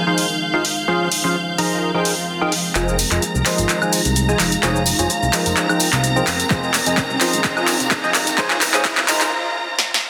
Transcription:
Already playing: ambient pad D#4 G#4 F5, violin section F5 G6
0.07 synth stab F3 D#4 F4 G#4 C5 F5
0.18 open hi-hat
0.54 synth stab D#4 F4 G#4 C5 F5
0.64 ambient pad F3, open hi-hat
0.88 synth stab F3 C#4 F4 G#4 C5 F5
1.12 open hi-hat
1.24 synth stab F3 C#4 F4 G#4 C5 F5
1.58 synth stab F3 D#4 G#4 A#4 C5 A#5, open hi-hat
1.77 ambient pad G#4
1.81 ambient pad C4, swell
1.90 ambient pad A#4
1.94 synth stab F3 D#4 G#4 A#4 C5 G5, ambient pad G5
2.05 open hi-hat
2.41 synth stab F3 D#4 G#4 A#4 C5 G5
2.52 open hi-hat
2.75 analog synth bass F1, synth stab F3 F4 G#4 C5 D#5 G#5, ambient pad D#4, violin section A#5 A#6, clap, closed hi-hat, tambourine, riser, cabasa
2.88 cabasa
2.99 open hi-hat, tambourine, cabasa
3.11 analog synth bass F1, synth stab F3 F4 G#4 C5 D#5 G#5, clap, closed hi-hat, tambourine, cabasa
3.22 closed hi-hat, tambourine, cabasa
3.35 analog synth bass C2, cabasa
3.45 synth stab F3 F4 G#4 C5 D#5 C6, clap, open hi-hat, tambourine, cabasa
3.49 ambient pad F5
3.58 analog synth bass G#1, closed hi-hat, tambourine, cabasa
3.69 clap, closed hi-hat, tambourine, cabasa
3.82 synth stab F3 F4 G#4 C5 D#5 G#5, cabasa, high woodblock
3.93 open hi-hat, tambourine, cabasa
4.05 analog synth bass C2, closed hi-hat, tambourine, cabasa
4.16 closed hi-hat, tambourine, cabasa
4.29 synth stab F3 F4 G#4 C5 D#5 G#5, cabasa
4.39 analog synth bass F1, clap, open hi-hat, tambourine, cabasa
4.52 closed hi-hat, tambourine, cabasa
4.62 analog synth bass F1, synth stab F3 F4 G#4 C5 C#5 G#5, clap, closed hi-hat, tambourine, cabasa
4.76 cabasa
4.86 open hi-hat, tambourine, cabasa
4.99 analog synth bass F1, synth stab F3 F4 G#4 C5 C#5 G#5, closed hi-hat, tambourine, cabasa
5.10 closed hi-hat, tambourine, cabasa
5.22 analog synth bass C2, cabasa
5.33 synth stab F3 D#4 G#4 A#4 C5 A#5, ambient pad C4, clap, open hi-hat, tambourine, cabasa
5.46 analog synth bass F1, closed hi-hat, tambourine, cabasa
5.51 ambient pad A#4
5.57 clap, closed hi-hat, tambourine, cabasa
5.69 synth stab F3 D#4 G#4 A#4 C5 G5, cabasa, high woodblock
5.80 open hi-hat, tambourine, cabasa
5.92 analog synth bass C2, clap, closed hi-hat, tambourine, cabasa
6.04 closed hi-hat, tambourine, cabasa
6.16 synth stab F3 D#4 G#4 A#4 C5 G5, cabasa
6.27 analog synth bass F1, clap, open hi-hat, tambourine, cabasa
6.40 closed hi-hat, tambourine, cabasa
6.50 analog synth bass F1, synth stab F3 F4 G#4 C5 D#5 G#5, ambient pad D#4, kick, clap, closed hi-hat, tambourine, cabasa
6.63 cabasa
6.74 clap, open hi-hat, tambourine, cabasa
6.86 analog synth bass F1, synth stab F3 F4 G#4 C5 D#5 G#5, ambient pad F5, closed hi-hat, tambourine, cabasa
6.97 kick, clap, closed hi-hat, tambourine, cabasa
7.10 analog synth bass C2, ambient pad G#4, cabasa
7.21 synth stab F3 F4 G#4 C5 D#5 C6, clap, open hi-hat, tambourine, cabasa
7.33 analog synth bass G#1, closed hi-hat, tambourine, cabasa
7.44 kick, clap, closed hi-hat, tambourine, cabasa
7.57 synth stab F3 F4 G#4 C5 D#5 G#5, cabasa, high woodblock
7.68 clap, open hi-hat, tambourine, cabasa
7.80 analog synth bass C2, closed hi-hat, tambourine, cabasa
7.91 kick, clap, closed hi-hat, tambourine, cabasa
8.04 synth stab F3 F4 G#4 C5 D#5 G#5, cabasa
8.14 analog synth bass F1, clap, open hi-hat, tambourine, cabasa
8.27 closed hi-hat, tambourine, cabasa
8.38 analog synth bass F1, synth stab F3 F4 G#4 C5 C#5 G#5, kick, clap, closed hi-hat, tambourine, cabasa
8.50 clap, cabasa
8.61 clap, open hi-hat, tambourine, cabasa
8.74 analog synth bass F1, synth stab F3 F4 G#4 C5 C#5 G#5, clap, closed hi-hat, tambourine, cabasa
8.85 kick, clap, closed hi-hat, tambourine, cabasa
8.97 analog synth bass C2, clap, cabasa
9.08 synth stab F3 D#4 G#4 A#4 C5 A#5, clap, open hi-hat, tambourine, cabasa
9.21 analog synth bass F1, clap, closed hi-hat, tambourine, cabasa
9.79 snare
9.94 snare

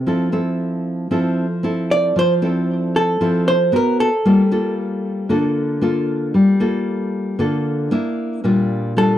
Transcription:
0.06 nylon-string guitar F3 C4 E4 A4
0.32 nylon-string guitar C4 E4 A4
1.11 nylon-string guitar F3 C4 E4 A4
1.63 nylon-string guitar C4 E4 A4
1.91 hollow-body jazz guitar D5
2.16 nylon-string guitar F3, hollow-body jazz guitar C5
2.42 nylon-string guitar C4 E4 A4
2.96 hollow-body jazz guitar A4
3.21 nylon-string guitar F3 C4 E4 A4
3.48 hollow-body jazz guitar C5
3.72 nylon-string guitar B3 F#4 A#4, hollow-body jazz guitar A#4
4.00 hollow-body jazz guitar A4
4.25 nylon-string guitar G3 A#3 F4 A4
4.51 nylon-string guitar A#3 F4 A4
5.29 nylon-string guitar D3 A#3 F4 A4
5.82 nylon-string guitar A#3 F4 A4
6.34 nylon-string guitar G3
6.60 nylon-string guitar A#3 F4 A4
7.39 nylon-string guitar D3 A#3 F4 A4
7.91 nylon-string guitar A#3 D4 E4
8.44 nylon-string guitar A#2 G3 D4 F4
8.97 nylon-string guitar G3 D4 F4, hollow-body jazz guitar A4

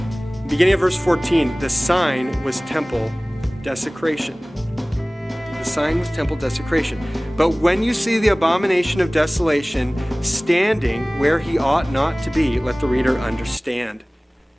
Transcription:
Already playing: upright bass A1, tine electric piano C3 G3 A3 F4, cello A3, analog synth pad A3 A4
0.11 closed hi-hat
0.34 closed hi-hat
0.48 upright bass A1, cello C4, closed hi-hat
0.70 kick
0.86 cello D4, closed hi-hat
1.03 tine electric piano C3 G3
1.09 tine electric piano A3 F4
1.22 snare, closed hi-hat
1.45 snare
1.60 cello C4, closed hi-hat
1.83 snare
1.92 tine electric piano C3 G3
1.96 tine electric piano A3 F4, closed hi-hat
2.33 kick, closed hi-hat
2.55 snare
2.70 snare, open hi-hat
2.93 upright bass A1, snare
3.07 closed hi-hat
3.43 upright bass G1, kick, closed hi-hat
3.82 snare, closed hi-hat
4.04 snare
4.19 snare, closed hi-hat
4.41 snare
4.54 upright bass A1, tine electric piano C3 G3 A3, closed hi-hat
4.58 tine electric piano A4
4.78 snare, closed hi-hat
4.88 tine electric piano E3 A3, analog synth pad A4, closed hi-hat
4.92 analog synth pad A3, synth texture A3 C6, tine electric piano C4, cello E4, kick
4.97 tine electric piano G4
5.29 snare, closed hi-hat
5.52 snare
5.66 snare, closed hi-hat
5.88 upright bass A1, snare
6.03 closed hi-hat
6.25 kick
6.40 upright bass A1, cello C4, closed hi-hat
6.78 cello B3, snare, closed hi-hat
6.96 tine electric piano E3 A3
7.00 tine electric piano C4 G4, snare
7.14 cello A3, snare, closed hi-hat
7.38 snare
7.51 cello G3, closed hi-hat
7.74 snare
7.85 tine electric piano E3 A3, closed hi-hat
7.91 tine electric piano C4 G4
8.26 kick, closed hi-hat
8.49 snare
8.63 snare, open hi-hat
8.84 upright bass A1, snare
8.99 closed hi-hat
9.36 kick, closed hi-hat
9.74 upright bass A1, snare, closed hi-hat
9.92 tine electric piano E3 A3
9.97 tine electric piano C4 G4, snare
10.11 snare, closed hi-hat
10.33 snare
10.47 closed hi-hat
10.70 upright bass A1
10.81 tine electric piano C3 G3, kick, closed hi-hat
10.86 tine electric piano F3 A3, cello G4
11.23 snare, closed hi-hat
11.45 snare
11.60 snare, closed hi-hat
11.81 upright bass A1, snare
11.96 cello E4, closed hi-hat
12.18 closed hi-hat
12.33 upright bass A1, cello D4, closed hi-hat
12.55 kick
12.71 closed hi-hat
12.88 tine electric piano C3 G3
12.93 tine electric piano A3 F4
13.07 snare, closed hi-hat
13.30 snare
13.44 cello C4, closed hi-hat

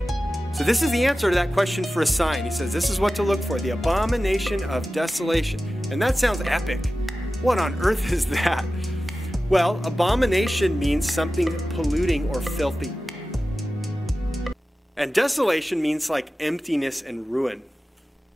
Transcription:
Already playing: ambient pad D#3
0.09 808-style bass D#2, ambient pad F#3 G#3 C#4 F4, synth pluck G#5, kick, closed hi-hat
0.34 closed hi-hat
0.57 synth pluck F#5, closed hi-hat
0.83 synth pluck F5, closed hi-hat
1.09 finger snap, closed hi-hat
1.34 808-style bass A#2, kick, closed hi-hat
1.59 closed hi-hat
1.84 synth pluck D#5, closed hi-hat
2.09 808-style bass D#2, kick, closed hi-hat
2.32 synth pluck F5, closed hi-hat
2.59 closed hi-hat
2.83 808-style bass D#2, synth pluck C#5, kick, closed hi-hat
3.08 synth pluck D#5, finger snap, closed hi-hat
3.34 closed hi-hat
3.42 closed hi-hat
3.51 closed hi-hat
3.59 closed hi-hat
3.84 808-style bass D#2, synth pluck F5, kick, closed hi-hat
3.90 closed hi-hat
3.96 closed hi-hat
4.03 closed hi-hat
4.09 808-style bass G#1, ambient pad D#3 F#3 G#3 B3 F#4, kick, closed hi-hat
4.34 closed hi-hat
4.46 cross-stick
4.59 808-style bass D#2, closed hi-hat
4.84 closed hi-hat
5.09 finger snap, closed hi-hat
5.34 808-style bass G#2, kick, closed hi-hat
5.59 closed hi-hat
5.84 closed hi-hat
6.09 808-style bass G#1, kick, closed hi-hat
6.34 closed hi-hat
6.46 cross-stick
6.59 closed hi-hat
6.84 808-style bass G#1, kick, closed hi-hat
7.09 finger snap, closed hi-hat
7.34 808-style bass D#2, closed hi-hat
7.59 closed hi-hat
7.84 808-style bass G#1, kick, closed hi-hat
8.09 808-style bass D#2, ambient pad G#3 C#4 F4, kick, closed hi-hat
8.34 closed hi-hat
8.46 cross-stick
8.59 closed hi-hat
8.84 closed hi-hat
9.09 finger snap, closed hi-hat
9.34 808-style bass A#2, kick, closed hi-hat
9.59 closed hi-hat
9.84 closed hi-hat
10.09 808-style bass D#2, kick, closed hi-hat
10.34 closed hi-hat
10.47 cross-stick
10.59 closed hi-hat
10.84 808-style bass D#2, kick, closed hi-hat
11.09 finger snap, closed hi-hat
11.34 closed hi-hat
11.42 closed hi-hat
11.47 cross-stick, closed hi-hat
11.59 closed hi-hat
11.84 808-style bass D#2, kick, closed hi-hat
11.90 closed hi-hat
11.96 closed hi-hat
12.03 closed hi-hat
12.09 808-style bass G#1, ambient pad F#3 B3 F#4, kick, closed hi-hat
12.34 closed hi-hat
12.47 cross-stick
12.59 808-style bass D#2, closed hi-hat
12.84 closed hi-hat
13.09 finger snap, closed hi-hat
13.34 808-style bass G#2, kick, closed hi-hat
13.59 closed hi-hat
13.84 closed hi-hat
14.09 808-style bass G#1, kick, closed hi-hat
14.34 closed hi-hat
14.46 cross-stick

